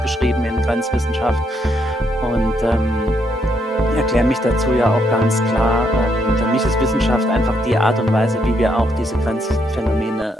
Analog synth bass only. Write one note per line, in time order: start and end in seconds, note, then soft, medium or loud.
0.00 0.14 D2 loud
0.21 0.50 D2 loud
0.57 0.72 D2 medium
0.93 1.22 D2 medium
1.29 1.43 D2 medium
1.64 1.93 D2 medium
2.00 2.29 D1 medium
2.36 2.64 D1 medium
2.72 3.00 D2 loud
3.07 3.36 A1 medium
3.43 3.57 A1 medium
3.79 4.07 A1 medium
4.15 4.29 A1 medium
4.50 4.79 A1 medium
4.86 5.14 A2 medium
5.21 5.50 A2 medium
5.57 5.86 A1 loud
5.93 6.21 A1 medium
6.29 6.43 A1 medium
6.64 6.93 A1 medium
7.00 7.14 A1 medium
7.36 7.64 A1 medium
7.72 8.00 A2 medium
8.07 8.36 A2 medium
8.43 8.72 A1 loud
8.79 9.07 D2 loud
9.15 9.29 D2 medium
9.50 9.79 D2 medium
9.86 10.00 D2 medium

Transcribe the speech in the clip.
geschrieben in Grenzwissenschaft. Und ähm, erkläre mich dazu ja auch ganz klar. Ähm, für mich ist Wissenschaft einfach die Art und Weise, wie wir auch diese Grenzphänomene